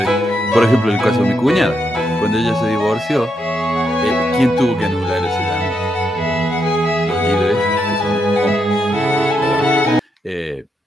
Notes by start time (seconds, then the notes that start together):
0.05 G#2 E4 B4 G#5
0.29 B5
0.51 A2 E4 C#5 E5
0.89 F#5
0.99 B2 E4 B4 G#5
1.23 E5
1.47 D#2 F#4 B4 D#5
1.71 F#5
1.95 E2 E4 B4 A5
2.44 C#5 G#5
2.80 D#5
2.92 E5
3.15 C#5
3.38 E2 G#4 C#5 E5
3.76 F#5
3.86 B4 G#5
4.11 E5
4.32 B4 F#5
4.56 G#5
4.78 F#2 A4 A5
5.03 G#5
5.25 A4 B4 F#5
5.61 E5
5.72 D#5
5.95 F#5
6.17 E2 G#4 E5
6.52 F#5
6.63 G#4 G#5
6.86 E5
7.09 F#2 G#4 B4 F#5
7.33 G#5
7.55 G#2 E4 B5
7.77 A5
8.00 G#4 B4 G#5
8.36 F#5
8.47 G#4 E5
8.71 G#5
8.94 C#3 E4 A4 F#5
9.17 E4
9.30 G#5
9.40 C#3 E4 A5
9.62 E4 F#5
9.86 B2 D#4 B4 G#5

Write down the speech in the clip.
Es, por ejemplo, el caso de mi cuñada. Cuando ella se divorció, eh, ¿quién tuvo que anular el sellamiento? Los líderes que son hombres, ¿verdad? Eh,